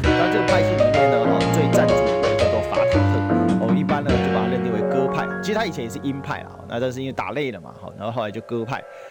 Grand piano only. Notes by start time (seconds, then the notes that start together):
0.04 D#4 F#4 B4
0.35 B4
0.49 C#5
0.80 D#5
0.95 G#4 C#5 F5
1.24 F3 G#3 A#3 C#4
1.72 F3 G#3 B3 F4 D#5
1.89 F4 G#4 C#5
2.23 C#5
2.41 D#5
2.76 C#5
2.94 D4 F4 B4
3.30 F3 A3 B3 E4
4.08 F#2 F#3 A#3 F#4
4.73 G#4
4.81 C#5
4.89 F5
4.98 G#5
5.08 C#6
5.19 F6
5.31 G#6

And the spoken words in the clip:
但这个派系里面呢，好，最占主流的叫做法塔赫，哦，一般呢就把它认定为鸽派啊。其实它以前也是鹰派啊，那但是因为打累了嘛，好，然后后来就鸽派。